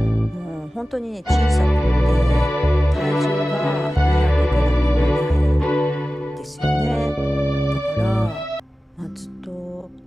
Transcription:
Already playing: analog synth bass A1, violin section D5 D6
1.28 analog synth bass D2, string section D3 D4 F#4 A4 B4, violin section F#5 F#6
1.64 violin section D5 D6
1.84 analog synth bass B1
2.28 string section D3 D4 F#4 A4 B4
2.63 analog synth bass D2
2.96 string section D3 D4 F#4 A4 B4, violin section E5 E6
3.62 string section D3 D4 F#4 A4 B4
3.95 analog synth bass D2, string section D3 D4 F#4 A4 B4, violin section F#5 F#6
4.30 violin section D5 D6
4.51 analog synth bass B1
4.96 string section D3 D4 F#4 A4 B4
5.30 analog synth bass D2
5.61 string section D3 D4 F#4 A4 B4
6.62 analog synth bass D2, violin section F#5 F#6
6.97 violin section D5 D6
7.17 analog synth bass C#2
7.97 analog synth bass A1
8.31 violin section E5 E6

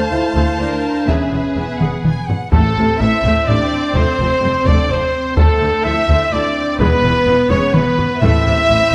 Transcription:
Already playing: violin section C5 F5 A5, viola section C5
0.11 cello section D2, double bass section D2, french horn section E4, viola section F4
0.35 cello section D2, double bass section D2, viola section A4, taiko
0.59 cello section D2, double bass section D2, french horn section D4, viola section D4, violin section A#4
1.07 double bass section E1, cello section E2, french horn section C#4, violin section G#4 E5, viola section G#4 B4, taiko
1.32 double bass section E1, cello section E2, viola section B3
1.56 double bass section E1, cello section E2, french horn section B3, viola section E4, violin section E5
1.80 double bass section E1, cello section E2, viola section G#4, violin section F#5, taiko mid
2.04 double bass section E1, cello section E2, viola section B3, violin section G#5, taiko mid
2.29 violin section F#5, taiko low
2.52 double bass section A1, cello section A2, timpani A2, viola section A3 C4, french horn section A3, violin section A4, trumpet A4, taiko
2.76 double bass section A1, cello section A2, viola section C3
2.99 double bass section A1, cello section A2, viola section E3, french horn section E4, violin section E5, trumpet E5
3.23 double bass section A1, cello section A2, viola section A3, taiko
3.47 double bass section A1, cello section A2, viola section C3, french horn section D4, violin section D5, trumpet D5
3.94 double bass section F1, cello section F2, viola section A3, french horn section C4, violin section C5, trumpet C5, taiko
4.19 double bass section F1, cello section F2, viola section F3
4.42 double bass section F1, cello section F2, viola section G3
4.66 double bass section F1, cello section F2, viola section A3, french horn section D4, violin section D5, trumpet D5, taiko
4.90 double bass section F1, cello section F2, viola section F3, french horn section C4, violin section C5, trumpet C5
5.37 double bass section D2, cello section D2, french horn section A3, viola section A3 C4, trumpet A4, violin section A4, taiko
5.61 cello section D2, double bass section D2, viola section D3
5.84 double bass section D2, cello section D2, viola section F3, french horn section E4, trumpet E5, violin section E5
6.09 cello section D2, double bass section D2, viola section A3, taiko
6.32 cello section D2, double bass section D2, viola section D3, french horn section D4, trumpet D5, violin section D5
6.79 double bass section E1, timpani E2, cello section E2, viola section G#3 B3, french horn section B3, violin section B4, trumpet B4, taiko
7.03 double bass section E1, cello section E2, viola section E3
7.26 double bass section E1, cello section E2, viola section E3
7.49 double bass section E1, cello section E2, viola section G#3, french horn section C#4, violin section C#5, trumpet C#5, taiko high
7.73 double bass section E1, cello section E2, viola section E3, french horn section B3, violin section B4, trumpet B4, taiko mid
7.98 taiko low
8.21 double bass section A1, cello section A2, timpani A2, viola section A3 C4, french horn section E4, violin section E5, trumpet E5, taiko
8.45 double bass section A1, cello section A2, viola section C3
8.69 double bass section A1, cello section A2, viola section E3

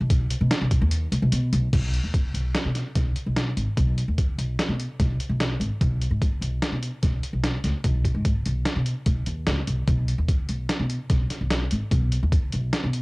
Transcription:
0.00 upright bass B1
0.10 kick, closed hi-hat
0.30 closed hi-hat
0.41 upright bass B2
0.51 snare, closed hi-hat
0.61 upright bass B1
0.71 kick, closed hi-hat
0.82 upright bass D#2
0.91 closed hi-hat
1.12 upright bass B1, closed hi-hat
1.22 upright bass B1
1.32 upright bass B2, closed hi-hat
1.53 upright bass B1, closed hi-hat
1.73 upright bass B1, kick, closed hi-hat, crash
1.93 closed hi-hat
2.04 upright bass D#2
2.14 kick, closed hi-hat
2.34 upright bass B1, closed hi-hat
2.54 snare, closed hi-hat
2.65 upright bass B2
2.75 snare, closed hi-hat
2.95 upright bass B1, kick, snare, closed hi-hat
3.16 closed hi-hat
3.26 upright bass B1
3.36 snare, closed hi-hat
3.57 upright bass G#1, closed hi-hat
3.77 upright bass B1, kick, closed hi-hat
3.98 closed hi-hat
4.08 upright bass D#2
4.18 kick, closed hi-hat
4.38 upright bass B1, closed hi-hat
4.59 snare, closed hi-hat
4.69 upright bass B2
4.80 closed hi-hat
5.00 upright bass B1, kick, snare, closed hi-hat
5.20 closed hi-hat
5.29 upright bass B1
5.40 snare, closed hi-hat
5.60 upright bass G#1, closed hi-hat
5.81 upright bass B1, kick, closed hi-hat
6.02 closed hi-hat
6.11 upright bass G#2
6.22 kick, closed hi-hat
6.41 upright bass B1, closed hi-hat
6.62 snare, closed hi-hat
6.72 upright bass B2
6.83 closed hi-hat
7.03 upright bass B1, kick, snare, closed hi-hat
7.23 closed hi-hat
7.33 upright bass B1
7.44 snare, closed hi-hat
7.64 upright bass C#2, snare, closed hi-hat
7.84 upright bass B1, kick, closed hi-hat
8.05 kick, closed hi-hat
8.15 upright bass G#2
8.25 kick, closed hi-hat
8.46 upright bass B1, closed hi-hat
8.65 snare, closed hi-hat
8.76 upright bass B2
8.86 closed hi-hat
9.06 upright bass B1, kick, closed hi-hat
9.26 upright bass D#2, closed hi-hat
9.47 upright bass C#2, snare, closed hi-hat
9.67 upright bass B1, closed hi-hat
9.88 upright bass B1, kick, closed hi-hat
10.08 closed hi-hat
10.18 upright bass D#2
10.29 kick, closed hi-hat
10.49 upright bass B1, closed hi-hat
10.69 snare, closed hi-hat
10.79 upright bass B2
10.90 closed hi-hat
11.10 upright bass B1, kick, snare, closed hi-hat
11.30 snare, closed hi-hat
11.41 upright bass B1
11.51 snare, closed hi-hat
11.71 upright bass G#1, closed hi-hat
11.91 upright bass B1, kick, closed hi-hat
12.12 closed hi-hat
12.23 upright bass D#2
12.32 kick, closed hi-hat
12.52 upright bass B1, closed hi-hat
12.73 snare, closed hi-hat
12.84 upright bass B2
12.93 closed hi-hat

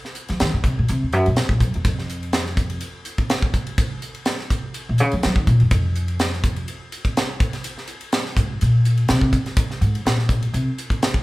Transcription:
0.05 snare
0.15 hi-hat pedal, ride
0.28 upright bass F3, snare, ride
0.40 upright bass D#3, snare, hi-hat pedal, ride
0.54 upright bass C#3
0.64 upright bass C3, kick, hi-hat pedal, ride
0.79 upright bass A#2
0.88 upright bass C3, hi-hat pedal, ride
1.03 upright bass D#2
1.12 upright bass F#2, hi-hat pedal, ride
1.26 upright bass A#2, ride
1.36 upright bass C3, snare, hi-hat pedal, ride
1.49 upright bass A#2, kick
1.60 upright bass F#2, kick, hi-hat pedal, ride
1.74 upright bass E2, ride
1.85 upright bass F2, kick, hi-hat pedal, ride
1.99 snare
2.09 hi-hat pedal, ride
2.23 ride
2.33 snare, hi-hat pedal, ride
2.46 snare
2.57 kick, hi-hat pedal, ride
2.70 ride
2.81 hi-hat pedal, ride
3.05 hi-hat pedal, ride
3.18 kick, ride
3.30 snare, hi-hat pedal, ride
3.42 kick
3.54 kick, hi-hat pedal, ride
3.67 ride
3.78 kick, hi-hat pedal, ride
4.02 hi-hat pedal, ride
4.15 ride
4.25 snare, hi-hat pedal, ride
4.39 snare
4.50 kick, hi-hat pedal, ride
4.74 hi-hat pedal, ride
4.89 upright bass A#2
4.98 upright bass C#3, hi-hat pedal, ride
5.11 upright bass F3, ride
5.23 upright bass F#3, snare, hi-hat pedal, ride
5.36 upright bass D#3, kick
5.47 upright bass A#2, kick, hi-hat pedal, ride
5.60 upright bass F#2, ride
5.71 upright bass F2, kick, hi-hat pedal, ride
5.95 hi-hat pedal, ride
6.08 ride
6.19 snare, hi-hat pedal, ride
6.33 snare
6.43 kick, hi-hat pedal, ride
6.56 ride
6.68 hi-hat pedal, ride
6.92 hi-hat pedal, ride
7.05 kick, ride
7.17 snare, hi-hat pedal, ride
7.40 kick, hi-hat pedal, ride
7.53 snare, ride
7.64 hi-hat pedal, ride
7.78 snare
7.87 hi-hat pedal, ride
8.01 ride
8.12 snare, hi-hat pedal, ride
8.26 snare
8.37 upright bass G#2, kick, hi-hat pedal, ride
8.61 upright bass A#2, hi-hat pedal, ride
8.85 hi-hat pedal, ride
8.97 ride
9.08 upright bass C3, snare, hi-hat pedal, ride
9.21 kick
9.33 kick, hi-hat pedal, ride
9.46 snare, ride
9.57 kick, hi-hat pedal, ride
9.71 snare
9.81 upright bass G#2, hi-hat pedal, ride
9.95 ride
10.05 upright bass A#2, snare, hi-hat pedal, ride
10.19 snare
10.29 kick, hi-hat pedal, ride
10.42 ride
10.54 upright bass C3, hi-hat pedal, ride
10.78 hi-hat pedal, ride
10.90 kick, ride
11.02 snare, hi-hat pedal, ride
11.14 kick

